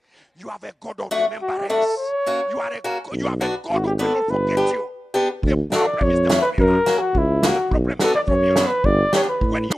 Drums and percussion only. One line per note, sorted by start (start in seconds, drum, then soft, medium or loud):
5.43 kick medium
5.72 snare medium
6.01 kick medium
6.30 snare medium
6.58 kick medium
6.87 snare medium
7.15 kick medium
7.43 snare medium
7.71 kick medium
7.99 snare medium
8.28 kick medium
8.56 snare medium
8.84 kick medium
9.13 snare medium
9.41 kick medium